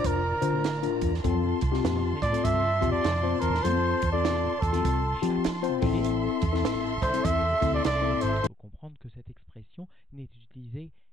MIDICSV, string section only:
0, 0, Header, 1, 2, 480
1, 0, Start_track
1, 0, Tempo, 600000
1, 998, Time_signature, 4, 2, 24, 8
1, 6777, End_track
2, 0, Start_track
2, 0, Title_t, "String section"
2, 0, Program_c, 0, 48
2, 0, Note_on_c, 0, 65, 74
2, 0, Note_on_c, 0, 74, 70
2, 0, Note_on_c, 0, 82, 78
2, 968, Note_off_c, 0, 82, 0
2, 970, Note_off_c, 0, 74, 0
2, 971, Note_off_c, 0, 65, 0
2, 997, Note_on_c, 0, 65, 66
2, 1000, Note_on_c, 0, 81, 66
2, 1003, Note_on_c, 0, 84, 73
2, 4630, Note_off_c, 0, 65, 0
2, 4631, Note_off_c, 0, 81, 0
2, 4633, Note_off_c, 0, 84, 0
2, 4663, Note_on_c, 0, 69, 81
2, 4665, Note_on_c, 0, 76, 82
2, 4666, Note_on_c, 0, 84, 83
2, 6777, Note_off_c, 0, 69, 0
2, 6777, Note_off_c, 0, 76, 0
2, 6777, Note_off_c, 0, 84, 0
2, 6777, End_track
0, 0, End_of_file